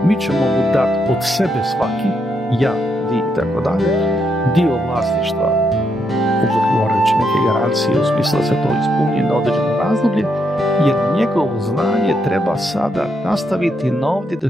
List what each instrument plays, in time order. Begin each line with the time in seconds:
Already playing: steel-string acoustic guitar E2 G3 D4, harmonium E3 D4 G4
0.30 steel-string acoustic guitar G3 D4 E4, flute E5
1.06 steel-string acoustic guitar B2, harmonium D3 B3 A4, flute F5
1.44 steel-string acoustic guitar A3 D4 A4, flute G5
1.82 steel-string acoustic guitar A3, flute F5
2.23 flute F5
2.61 steel-string acoustic guitar A3 D4 A4, flute F5
3.02 flute A4
3.40 steel-string acoustic guitar E2, harmonium E3 D4 G4, flute B4
3.79 steel-string acoustic guitar G3 D4 G4, flute E5
4.18 steel-string acoustic guitar G3, flute G5
4.58 flute F5
4.95 steel-string acoustic guitar G3 D4 G4, flute E5
5.35 flute E5
5.72 steel-string acoustic guitar A2, harmonium G3 C4 A4
6.09 steel-string acoustic guitar G3 C4 G4, flute G5
6.47 steel-string acoustic guitar G3, flute A5
6.86 flute A5
7.20 steel-string acoustic guitar G3 C4 G4, flute C6
7.57 flute C5
7.92 steel-string acoustic guitar D3, harmonium F3 D4 A4, flute D5
8.25 flute G5
8.31 steel-string acoustic guitar A3 D4 F4, flute F5
8.69 steel-string acoustic guitar A3, flute G5
9.07 flute F5
9.44 steel-string acoustic guitar A3 D4 F4, flute D5
9.83 flute C5
10.19 steel-string acoustic guitar G2, harmonium B3 G4, flute D5
10.58 steel-string acoustic guitar G3 B3 G4
10.98 steel-string acoustic guitar G3
11.77 steel-string acoustic guitar G3 B3 G4, flute F5
12.09 flute A5
12.16 flute G5
12.54 steel-string acoustic guitar D3, flute F5
12.86 flute F5
12.93 steel-string acoustic guitar A3 D4 F4, flute E5
13.31 steel-string acoustic guitar A3, flute D5
13.53 flute E5
13.61 flute D5
13.70 flute C5
13.79 flute D5
13.88 flute C5
14.07 flute B4